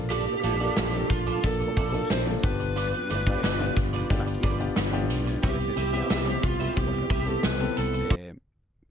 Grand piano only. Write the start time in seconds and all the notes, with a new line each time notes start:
Already playing: A#3 D4 F4 A4 F5
0.60 A#3 D4 F4 A4
0.93 A#3 D4 F4 A4
1.43 A#3 D4 F4 A4
1.93 A#3 D4 F4 A4
2.26 A#3 D4 F4 A4
2.43 B3 D4 F4 G4
3.26 B3 D4 F4 G4
3.60 B3 D4 F4 G4
4.09 B3 D4 F4 G4
4.59 B3 D4 F4 G4
4.92 B3 D4 F4 G4
5.42 B3 C4 E4 G4
5.92 B3 C4 E4 G4
6.26 B3 C4 E4 G4
6.76 B3 C4 E4 G4
7.26 B3 C4 E4 A4
7.60 B3 C4 E4 A4
8.10 C4 D4 F4 A4